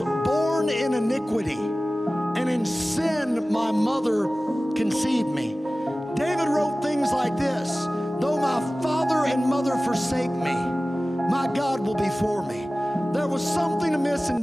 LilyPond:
<<
  \new Staff \with { instrumentName = "Grand piano" } { \time 6/8 \key des \lydian \tempo 4. = 42 << { r2 <f'' aes'' ees'''>4 | r2. | r2 <f'' aes'' ees'''>4 | r2 <f'' aes'' f'''>4 |
r2. | } \\ { aes'2~ aes'8 r8 | ees''16 ees'16 <c'' bes''>16 ees16 ees'16 <c'' bes''>16 c''16 ees'16 <c'' bes''>16 ees16 ees'16 <c'' bes''>16 | f''16 f'16 <ees'' aes''>16 aes16 f'16 <ees'' aes''>16 ees''16 f'16 <ees'' aes''>16 aes16 f'16 <ees'' aes''>16 | f''16 f'16 <f'' aes''>16 c'16 f'16 <f'' aes''>16 f''16 f'16 aes''16 c'16 f'16 <f'' aes''>16 |
f''16 f'16 <ees'' aes''>16 aes16 f'16 <ees'' aes''>16 ees''16 f'16 <ees'' aes''>16 aes16 f'16 <ees'' aes''>16 | } >> }
  \new Staff \with { instrumentName = "Grand piano" } { \clef bass \time 6/8 \key des \lydian des8 aes8 <aes ees'>8 <aes ees'>8 f8 <aes ees'>8 | aes,4. <ees bes c'>4. | des4. <f aes ees'>4. | c4. <f aes>4. |
des4. <f aes ees'>4. | }
>>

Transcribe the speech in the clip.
born in iniquity, and in sin my mother conceived me. David wrote things like this Though my father and mother forsake me, my God will be for me. There was something amiss in